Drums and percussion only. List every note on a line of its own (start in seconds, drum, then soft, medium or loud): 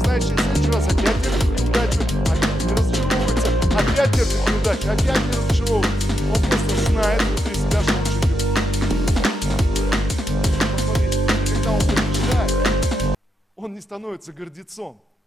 0.04 kick loud
0.04 closed hi-hat medium
0.21 closed hi-hat medium
0.21 shaker medium
0.30 closed hi-hat soft
0.38 snare loud
0.38 closed hi-hat medium
0.55 closed hi-hat medium
0.55 shaker medium
0.64 snare soft
0.64 shaker soft
0.72 closed hi-hat loud
0.72 open hi-hat medium
0.90 kick loud
0.90 closed hi-hat medium
0.90 shaker medium
0.97 snare soft
0.97 snare medium
0.97 shaker soft
1.06 snare loud
1.06 closed hi-hat medium
1.15 kick medium
1.15 closed hi-hat soft
1.24 snare medium
1.24 closed hi-hat medium
1.24 shaker medium
1.28 snare medium
1.28 closed hi-hat medium
1.32 snare medium
1.32 snare soft
1.32 closed hi-hat soft
1.32 closed hi-hat medium
1.32 shaker soft
1.35 snare loud
1.35 closed hi-hat medium
1.40 kick loud
1.40 closed hi-hat medium
1.40 closed hi-hat loud
1.58 closed hi-hat medium
1.58 shaker medium
1.66 closed hi-hat soft
1.75 snare loud
1.75 closed hi-hat medium
1.75 closed hi-hat loud
1.92 kick medium
1.92 closed hi-hat medium
1.92 shaker medium
2.00 snare soft
2.00 shaker soft
2.08 closed hi-hat medium
2.08 closed hi-hat loud
2.26 kick loud
2.26 snare soft
2.26 closed hi-hat medium
2.26 shaker medium
2.34 snare medium
2.34 shaker soft
2.42 snare loud
2.42 closed hi-hat loud
2.42 closed hi-hat medium
2.60 snare soft
2.60 closed hi-hat medium
2.60 shaker medium
2.69 closed hi-hat soft
2.69 shaker soft
2.77 kick loud
2.77 closed hi-hat medium
2.77 closed hi-hat loud
2.93 snare loud
2.93 closed hi-hat medium
2.93 shaker medium
3.03 closed hi-hat soft
3.11 snare loud
3.11 closed hi-hat medium
3.19 snare loud
3.19 closed hi-hat medium
3.28 closed hi-hat medium
3.28 shaker medium
3.37 snare soft
3.37 closed hi-hat soft
3.37 closed hi-hat medium
3.37 shaker soft
3.45 snare loud
3.45 closed hi-hat medium
3.45 closed hi-hat loud
3.62 kick loud
3.62 closed hi-hat medium
3.62 high tom medium
3.62 shaker medium
3.71 snare medium
3.71 high tom medium
3.71 shaker soft
3.79 snare loud
3.79 closed hi-hat loud
3.79 closed hi-hat medium
3.79 mid tom medium
3.88 kick medium
3.88 snare medium
3.88 snare loud
3.88 closed hi-hat medium
3.96 closed hi-hat medium
3.96 shaker medium
4.05 snare soft
4.05 closed hi-hat soft
4.05 mid tom medium
4.05 shaker soft
4.13 kick loud
4.13 closed hi-hat medium
4.13 crash loud
4.30 closed hi-hat medium
4.30 ride medium
4.30 shaker medium
4.47 snare loud
4.47 closed hi-hat medium
4.47 closed hi-hat loud
4.64 kick medium
4.64 closed hi-hat medium
4.64 closed hi-hat loud
4.64 ride medium
4.64 shaker medium
4.73 snare medium
4.73 shaker soft
4.81 closed hi-hat loud
4.81 closed hi-hat medium
4.98 kick loud
4.98 snare soft
4.98 closed hi-hat medium
4.98 closed hi-hat loud
4.98 ride medium
4.98 shaker medium
5.07 snare medium
5.07 shaker soft
5.15 snare loud
5.15 closed hi-hat medium
5.32 snare soft
5.32 closed hi-hat medium
5.32 closed hi-hat loud
5.32 ride medium
5.32 shaker medium
5.41 shaker soft
5.49 kick loud
5.49 closed hi-hat medium
5.66 closed hi-hat medium
5.66 ride medium
5.66 shaker medium
5.84 snare loud
5.84 closed hi-hat medium
5.84 closed hi-hat loud
6.01 closed hi-hat loud
6.01 closed hi-hat medium
6.01 ride medium
6.01 shaker medium
6.09 snare medium
6.09 shaker soft
6.18 closed hi-hat medium
6.18 open hi-hat medium
6.35 kick loud
6.35 closed hi-hat medium
6.35 ride medium
6.35 shaker medium
6.43 snare soft
6.43 snare medium
6.43 shaker soft
6.52 snare loud
6.52 closed hi-hat medium
6.52 closed hi-hat loud
6.61 closed hi-hat soft
6.69 snare medium
6.69 closed hi-hat medium
6.69 closed hi-hat loud
6.69 ride medium
6.69 shaker medium
6.73 snare medium
6.73 closed hi-hat medium
6.77 snare medium
6.77 snare soft
6.77 closed hi-hat medium
6.77 shaker soft
6.81 snare medium
6.81 closed hi-hat medium
6.86 kick loud
6.86 closed hi-hat medium
7.03 closed hi-hat medium
7.03 ride medium
7.03 shaker medium
7.20 snare loud
7.20 closed hi-hat medium
7.20 closed hi-hat loud
7.37 kick medium
7.37 closed hi-hat medium
7.37 ride medium
7.37 shaker medium
7.46 snare soft
7.46 shaker soft
7.54 closed hi-hat medium
7.54 closed hi-hat loud
7.71 kick loud
7.71 snare soft
7.71 closed hi-hat medium
7.71 ride medium
7.71 shaker medium
7.79 snare medium
7.79 shaker soft
7.88 snare loud
7.88 closed hi-hat medium
8.05 snare soft
8.05 closed hi-hat medium
8.05 ride medium
8.05 shaker medium
8.14 shaker soft
8.22 kick loud
8.22 closed hi-hat medium
8.39 closed hi-hat medium
8.39 ride medium
8.39 shaker medium
8.56 snare loud
8.56 closed hi-hat medium
8.74 closed hi-hat medium
8.74 ride medium
8.74 shaker medium
8.82 snare soft
8.82 shaker soft
8.90 closed hi-hat medium
8.90 open hi-hat medium
9.08 kick loud
9.08 closed hi-hat medium
9.08 ride medium
9.08 shaker medium
9.16 snare medium
9.16 shaker soft
9.25 snare loud
9.25 closed hi-hat medium
9.33 closed hi-hat soft
9.42 closed hi-hat medium
9.42 ride medium
9.42 shaker medium
9.50 snare soft
9.50 shaker soft
9.59 kick loud
9.59 closed hi-hat medium
9.76 closed hi-hat medium
9.76 ride medium
9.76 shaker medium
9.93 snare loud
9.93 closed hi-hat medium
9.93 closed hi-hat loud
10.10 kick medium
10.10 closed hi-hat medium
10.10 ride medium
10.10 shaker medium
10.18 snare soft
10.18 shaker soft
10.27 closed hi-hat medium
10.44 kick loud
10.44 snare soft
10.44 closed hi-hat medium
10.44 ride medium
10.44 shaker medium
10.53 snare medium
10.53 shaker soft
10.61 snare loud
10.61 closed hi-hat medium
10.78 snare soft
10.78 closed hi-hat medium
10.78 ride medium
10.78 shaker medium
10.87 shaker soft
10.95 kick loud
10.95 closed hi-hat medium
11.12 closed hi-hat medium
11.12 ride medium
11.12 shaker medium
11.29 snare loud
11.29 closed hi-hat medium
11.46 closed hi-hat medium
11.46 closed hi-hat loud
11.46 ride medium
11.46 shaker medium
11.55 snare soft
11.55 shaker soft
11.63 closed hi-hat medium
11.63 open hi-hat medium
11.80 kick loud
11.80 closed hi-hat medium
11.80 ride medium
11.80 shaker medium
11.88 snare soft
11.88 snare medium
11.97 snare loud
11.97 closed hi-hat medium
11.97 closed hi-hat loud
12.06 closed hi-hat soft
12.14 snare medium
12.14 closed hi-hat medium
12.14 ride medium
12.14 shaker medium
12.19 snare medium
12.19 closed hi-hat medium
12.23 snare loud
12.23 snare soft
12.23 closed hi-hat medium
12.23 shaker soft
12.28 snare loud
12.28 closed hi-hat medium
12.31 kick loud
12.31 closed hi-hat medium
12.49 closed hi-hat medium
12.49 ride medium
12.49 shaker medium
12.65 snare loud
12.65 closed hi-hat medium
12.82 kick medium
12.82 closed hi-hat medium
12.82 closed hi-hat loud
12.82 ride medium
12.82 shaker medium
12.91 snare soft
12.91 shaker soft
13.00 closed hi-hat medium